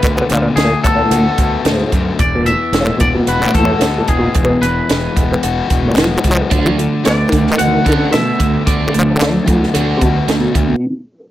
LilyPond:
<<
  \new Staff \with { instrumentName = "Clean electric guitar" } { \time 4/4 \key d \lydian \tempo 4 = 111 b'8 r8 gis'8 a'2 r8 | d''8 e''4 d''8 b'8 a'4 gis'8~ | gis'8 b'2 r4. | r4 d''4 fis''4 e''4 |
d''4. r2 r8 | }
  \new Staff \with { instrumentName = "Overdriven electric guitar" } { \time 4/4 \key d \lydian <d a b fis'>8 d8 a8 b8 fis'8 b8 a8 d8 | e,8 e8 gis8 b8 fis'8 b8 gis8 e8 | e,8 e8 gis8 b8 fis'8 b8 gis8 e8 | d8 d8 a8 b8 fis'8 b8 a8 d8 |
d8 d8 a8 b8 fis'8 b8 a8 d8 | }
  \new Staff \with { instrumentName = "Overdriven electric guitar" } { \time 4/4 \key d \lydian r1 | r1 | r1 | <d a d'>8 <d a>8 <d a>8 <d a>8 <d a>8 <d a d'>8 <d a>8 <d a>8 |
<d a d'>8 <d a>8 <d a>8 <d a>8 <d a d'>8 <d a>8 <d a>8 <d a>8 | }
  \new Staff \with { instrumentName = "Fingered electric bass" } { \clef bass \time 4/4 \key d \lydian d,8 d,8 d,8 d,8 d,8 d,8 d,8 fis,8 | e,,4 e,,8 e,,8 e,,8 e,8 d,8 e,,8 | e,,8 e,,8 e,,8 e,,8 e,,8 e,,8 e,,8 cis,8 | d,4 d,8 d,8 d,8 d8 b,8 d,8 |
d,8 d,8 d,8 d,8 d,8 d,8 d,8 d,8 | }
  \new DrumStaff \with { instrumentName = "Drums" } \drummode { \time 4/4 <hh bd>8 hh8 <hh sn>8 <hh bd>8 hh8 <hh bd>8 <hh sn>8 <hh bd>8 | <hh bd>8 hh8 <hh sn>8 <hh bd>8 hh8 <hh bd>8 <hh sn>8 <hh bd>8 | <hh bd>8 hh8 <hh sn>8 <hh bd>8 hh8 <hh bd>8 <hh sn>8 <hh bd>8 | <hh bd>8 hh8 <hh sn>8 <hh bd>16 sn16 hh8 <hh bd>8 <hh sn>8 <hh bd>8 |
<hh bd>8 hh8 <hh sn>8 <hh bd>16 sn16 hh8 <hh bd>8 <hh sn>8 <hh bd>8 | }
>>